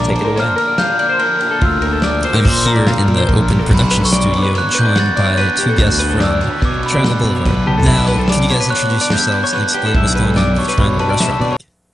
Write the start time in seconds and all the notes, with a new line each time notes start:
Already playing: A#1 A#2 D3 F3 A#3 D4 D5 D6
0.15 A#2 F3 A#3 D4 C5, ride
0.25 A#4
0.36 A#2 F3 A#3 D4 C5 F6, snare, ride
0.57 F3 A#3 D4 A#4 F6, ride
0.67 D5
0.78 A#2 F3 A#3 D4 F5 G6, snare, ride
0.99 F3 A#3 D4 D5 G6, ride
1.09 C5
1.19 A#2 F3 A#3 D4 A#4 F6, ride
1.41 F3 A#3 D4 G4, ride
1.51 A4
1.61 D2 A#2 F3 A#3 D4 F4 E6, kick, ride
1.82 F3 A#3 D4 A#4, ride
1.93 A4
2.02 A#2 F3 A#3 D4 D5 D6, snare, ride
2.24 A#2 F3 A#3 D4 C5, ride
2.35 A#4
2.45 A#2 F3 A#3 D4 C5 C6, kick, snare, ride
2.65 F3 A#3 D4 A#4 A#5, ride
2.76 D5
2.87 A#2 F3 A#3 D4 F5, snare, ride
3.07 A#2 F3 A#3 D4 D5, ride
3.19 C5
3.28 A#1 A#2 F3 A#3 D4 A#4, kick, ride
3.49 F3 A#3 D4 G4, ride
3.59 A4
3.69 B1 B2 F#3 B3 D4 F#4, kick, crash
3.74 B5
3.91 F#3 B3 D4 B4, ride
4.02 A4 C#6
4.12 B2 F#3 B3 D4 D5, snare, ride
4.33 B2 F#3 B3 D4 C#5, ride
4.38 D6
4.43 B4
4.53 B2 F#3 B3 D4 C#5, snare, ride
4.58 F#6
4.74 F#3 B3 D4 B4, ride
4.78 G6
4.85 D5
4.95 B2 F#3 B3 D4 F#5, snare, ride
5.00 A6
5.16 F#3 B3 D4 D5, snare, ride
5.27 C#5
5.37 B2 F#3 B3 D4 B4, snare, ride
5.41 F#6
5.58 F#3 B3 D4 G4, ride
5.69 A4
5.78 D2 B2 F#3 B3 D4 F#4, kick, ride
5.82 F#6
5.99 F#3 B3 D4 B4, ride
6.09 A4
6.20 B2 F#3 B3 D4 D5 E6, snare, ride
6.40 B2 F#3 B3 D4 C#5, snare, ride
6.50 B4
6.61 B2 F#3 B3 D4 C#5, kick, snare, ride
6.65 D6
6.82 F#3 B3 D4 B4, ride
6.86 B5
6.93 D5
7.04 B2 F#3 B3 D4 F#5, snare, ride
7.23 B2 F#3 B3 D4 D5, ride
7.36 C#5
7.46 B1 B2 F#3 B3 D4 B4, kick, snare, ride
7.66 F#3 B3 D4 G4 A5, high tom
7.78 A4, floor tom
7.86 B1 B2 G3 B3 D4 E4 B5, kick, crash, ride
8.07 G3 B3 D4 B4, snare, ride
8.19 A4
8.28 B2 G3 B3 D4 D5 D6, snare, ride
8.48 B2 G3 B3 D4 C#5, ride
8.60 B4
8.69 B2 G3 B3 D4 C#5 F#6, ride
8.90 G3 B3 D4 B4, ride
9.01 D5
9.10 B2 G3 B3 D4 E5 G6, snare, ride
9.32 G3 B3 D4 D5, ride
9.44 C#5
9.52 B2 G3 B3 D4 B4 F#6, snare, ride
9.73 G3 B3 D4 G4, ride
9.86 A4
9.94 B1 B2 G3 B3 D4 E4 E6, kick, ride
10.15 G3 B3 D4 B4, ride
10.26 A4
10.36 B2 G3 B3 D4 D5 D6, snare, ride
10.56 B2 G3 B3 D4 C#5 C#6, ride
10.68 B4
10.77 B2 G3 B3 D4 C#5 B5, kick, ride
10.99 G3 B3 D4 B4 A5, ride
11.10 D5
11.18 B2 G3 B3 D4 E5, snare, ride
11.39 B2 G3 B3 D4 D5, ride
11.52 C#5